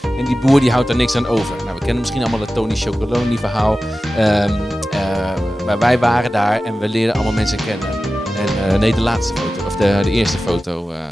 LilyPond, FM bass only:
\new Staff \with { instrumentName = "FM bass" } { \clef bass \time 4/4 \key g \minor \tempo 4 = 135 g,,8 g,,8 g,,8 g,,8 g,,8 g,,8 g,,8 g,,8 | g,,8 g,,8 g,,8 g,,8 g,,8 g,,8 g,,8 g,,8 | ees,8 ees,8 ees,8 ees,8 ees,8 ees,8 ees,8 ees,8 | f,8 f,8 f,8 f,8 r2 |
c,8 c,8. r16 c,8 c,8 g,8 c,8 g,,8 | f,,8 f,,8. r16 f,,8 f,,8 c,8 f,,8 bes,,8 | }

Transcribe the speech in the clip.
En die boer die houdt daar niks aan over. Nou, we kennen misschien allemaal het Tony Chocoloni verhaal. Um, maar wij waren daar en we leerden allemaal mensen kennen. En nee, de laatste foto, of de, de eerste foto,